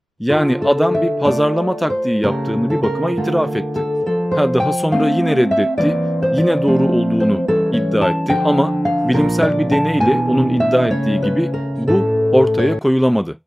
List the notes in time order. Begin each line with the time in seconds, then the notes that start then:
0.30 D3 F4
0.62 A4
0.95 E5
1.25 A3 F4 D5
1.90 C5
2.23 C#3 A3 G4 A#4
2.70 A4
2.83 A#4
3.17 D3 A3 F4
3.76 A4
4.06 F3 A4
4.31 C5
4.60 G5
4.92 A3 C4 F5
5.51 E5
5.78 E3 A#3 C4 D5
6.22 C5
6.38 D5
6.67 F3 A3 C4
7.20 C5
7.48 E3 G3 C#4 A4
7.74 C#5
8.02 A5
8.30 D3 F3 D4 G5
8.85 F5
9.14 A#2 F3 D4 A#4
9.42 D5
9.72 A5
10.00 B2 E3 D4 G#5
10.60 E5
10.91 C#3 A3 C#4 C#5
11.22 B4
11.54 A#4
11.88 A2 A3 C#4 A4
12.59 C#5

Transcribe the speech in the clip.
Yani adam bir pazarlama taktiği yaptığını bir bakıma itiraf etti. Ha daha sonra yine reddetti, yine doğru olduğunu iddia etti ama bilimsel bir deneyle onun iddia ettiği gibi bu ortaya koyulamadı.